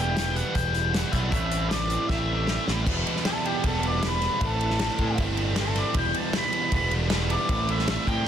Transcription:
Already playing: picked electric bass E1, overdriven electric guitar E2 B2 E3 G3 B3 E4 G4, lead electric guitar G5
0.16 overdriven electric guitar G3, snare, closed hi-hat
0.36 overdriven electric guitar B3, lead electric guitar F#5, closed hi-hat
0.55 picked electric bass E1, overdriven electric guitar F#4, lead electric guitar G5, kick, closed hi-hat
0.74 overdriven electric guitar B3, closed hi-hat
0.93 overdriven electric guitar F#4, lead electric guitar F#5, snare, closed hi-hat
1.12 picked electric bass B1, overdriven electric guitar E2 B2 E3 G3 B3 E4, lead electric guitar E5, kick, closed hi-hat
1.31 picked electric bass A1, overdriven electric guitar A2 E3 A3 C4 E4, lead electric guitar E5, kick, closed hi-hat
1.50 overdriven electric guitar E3, closed hi-hat
1.70 overdriven electric guitar G3, lead electric guitar D5, snare, closed hi-hat
1.89 overdriven electric guitar C4, closed hi-hat
2.08 picked electric bass A1, overdriven electric guitar G4, lead electric guitar E5, kick, snare
2.27 overdriven electric guitar C4
2.46 overdriven electric guitar G4, snare
2.67 picked electric bass A1, overdriven electric guitar A2 E3 G3 A3 C4 E4, snare
2.85 picked electric bass E1, overdriven electric guitar E2 B2 E3 G3 B3 E4, kick, crash
3.06 overdriven electric guitar B2, ride
3.16 snare
3.25 overdriven electric guitar G3, lead electric guitar A4, snare, ride
3.45 overdriven electric guitar B3, lead electric guitar G4, ride
3.63 picked electric bass E1, overdriven electric guitar E3, lead electric guitar A4, kick, ride
3.83 overdriven electric guitar G3, lead electric guitar D5, ride
4.02 overdriven electric guitar B3, snare, ride
4.07 lead electric guitar B4
4.21 overdriven electric guitar E3, snare, ride
4.39 picked electric bass A1, overdriven electric guitar A2 E3 A3 C4 E4, kick, ride
4.46 lead electric guitar A4
4.59 overdriven electric guitar E3, ride
4.70 snare
4.78 overdriven electric guitar G3, snare, ride
4.98 picked electric bass A2, overdriven electric guitar C4, kick, ride
5.18 picked electric bass G1, overdriven electric guitar E3, kick, ride
5.35 overdriven electric guitar G3, ride
5.54 overdriven electric guitar C4, snare, ride
5.60 lead electric guitar A4
5.74 overdriven electric guitar E3, lead electric guitar D5, snare, ride
5.92 picked electric bass E1, overdriven electric guitar E2 B2 E3 G3, kick, ride
5.97 overdriven electric guitar B3 E4, lead electric guitar G5
6.13 overdriven electric guitar B2, ride
6.17 lead electric guitar A5
6.33 overdriven electric guitar G3, lead electric guitar B5, snare, ride
6.52 overdriven electric guitar B3, ride
6.71 picked electric bass E1, overdriven electric guitar E3, lead electric guitar B5, kick, ride
6.91 overdriven electric guitar G3, ride
7.10 overdriven electric guitar B3, snare, ride
7.29 overdriven electric guitar E3, lead electric guitar D5, ride
7.48 picked electric bass A1, overdriven electric guitar A2 E3 A3 C4 E4, kick, ride
7.67 overdriven electric guitar E3, lead electric guitar E5, ride
7.79 snare
7.87 overdriven electric guitar G3, lead electric guitar E5, snare, ride
8.07 picked electric bass A2, overdriven electric guitar C4, lead electric guitar G5, kick, ride

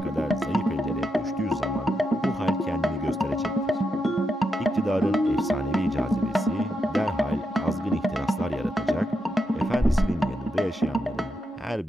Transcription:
Already playing: synth drone C#4
0.06 synth arpeggio sound F4
0.18 fm bass A#1
0.30 synth arpeggio sound A#3, high bongo, low conga
0.42 synth arpeggio sound F4, cowbell
0.55 low conga, low woodblock
0.66 synth arpeggio sound A#3
0.79 synth arpeggio sound F4, high bongo
0.90 fm bass F1
1.03 synth arpeggio sound A#3, cowbell
1.14 fm bass A#1, synth arpeggio sound F4, high bongo
1.39 synth arpeggio sound A#3
1.51 fm bass F1, synth arpeggio sound F4, low woodblock
1.63 cowbell, high bongo
1.76 synth arpeggio sound A#3
1.87 fm bass A#1, synth arpeggio sound F4, low conga, low woodblock
2.00 high bongo
2.11 fm bass A#1, synth arpeggio sound A#3
2.24 synth arpeggio sound F4, cowbell, low conga
2.48 synth arpeggio sound A#3, high bongo, low conga, low woodblock
2.60 synth arpeggio sound F4
2.84 fm bass F1, synth arpeggio sound A#3, cowbell, high bongo
2.96 synth arpeggio sound F4
3.08 fm bass A#1
3.21 synth arpeggio sound A#3, low woodblock
3.32 synth arpeggio sound F4, high bongo
3.45 fm bass F1, cowbell
3.56 synth arpeggio sound A#3
3.69 synth arpeggio sound F4, high bongo
3.81 low conga
3.93 fm bass G#1, synth arpeggio sound A#3
4.05 fm bass A#1, synth arpeggio sound A#3, vibraphone F4
4.18 low conga
4.29 synth arpeggio sound A#3, high bongo
4.42 synth arpeggio sound A#3, low conga, low woodblock
4.53 cowbell
4.66 synth arpeggio sound A#3, high bongo
4.77 fm bass F1, synth arpeggio sound A#3
5.01 fm bass A#1, synth arpeggio sound A#3, vibraphone D#4
5.14 synth arpeggio sound A#3, vibraphone D#4, cowbell, high bongo
5.26 vibraphone F4
5.38 fm bass F1, synth arpeggio sound A#3, low woodblock
5.50 synth arpeggio sound A#3, high bongo
5.74 fm bass A#1, synth arpeggio sound A#3, cowbell, low conga, low woodblock
5.87 synth arpeggio sound A#3
5.98 fm bass A#1, high bongo
6.11 synth arpeggio sound A#3, low conga
6.22 synth arpeggio sound A#3
6.35 cowbell, high bongo, low conga, low woodblock
6.47 synth arpeggio sound A#3
6.59 synth arpeggio sound A#3
6.71 fm bass F1
6.83 synth arpeggio sound A#3, high bongo
6.95 fm bass A#1, synth arpeggio sound A#3, cowbell
7.08 low woodblock
7.19 synth arpeggio sound A#3, high bongo
7.32 fm bass F1, synth arpeggio sound A#3
7.56 synth arpeggio sound A#3, cowbell
7.68 fm bass A#1, synth arpeggio sound A#3, high bongo, low conga
7.92 fm bass A#1, synth arpeggio sound A#3
8.04 synth arpeggio sound A#3, high bongo, low conga
8.16 cowbell
8.29 synth arpeggio sound A#3, low conga, low woodblock
8.40 synth arpeggio sound A#3
8.53 high bongo
8.64 fm bass F1, synth arpeggio sound A#3
8.77 synth arpeggio sound A#3, cowbell
8.88 fm bass A#1, high bongo
9.01 synth arpeggio sound A#3
9.13 synth arpeggio sound A#3
9.25 fm bass F1, low woodblock
9.37 synth arpeggio sound A#3, cowbell, high bongo
9.50 synth arpeggio sound A#3
9.61 fm bass A#1, low conga, low woodblock
9.74 synth arpeggio sound A#3, high bongo
9.85 fm bass A#1, synth arpeggio sound A#3
9.98 cowbell, low conga
10.09 synth arpeggio sound A#3
10.22 synth arpeggio sound A#3, high bongo, low conga, low woodblock
10.46 synth arpeggio sound A#3
10.58 fm bass F1, synth arpeggio sound A#3, cowbell, high bongo
10.82 fm bass A#1, synth arpeggio sound A#3
10.95 synth arpeggio sound A#3, low woodblock
11.06 high bongo
11.19 fm bass F1, synth arpeggio sound F4, cowbell

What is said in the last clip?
kadar zayıf ellere düştüğü zaman bu hal kendini gösterecektir. İktidarın efsanevi cazibesi derhal azgın ihtiraslar yaratacak, efendisinin yanında yaşayanların her